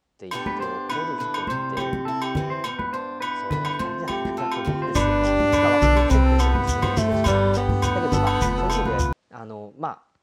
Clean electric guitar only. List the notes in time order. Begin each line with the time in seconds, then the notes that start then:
0.47 B4
0.60 C5
0.89 B4
1.19 B4
1.48 C5
1.77 G4
2.05 A4
2.21 G4
2.50 C5
2.79 B4
2.93 C5
3.20 B4
3.50 B4
3.80 C5
4.09 G4
4.38 A4
4.53 G4
4.82 C5
4.96 B4
5.24 G4
5.54 B4
5.82 A4
6.11 B4
6.25 A4
6.54 B4
6.83 C5
7.11 G4
7.26 B4
7.54 G4
7.83 B4
8.13 A4
8.42 B4
8.58 A4
8.86 B4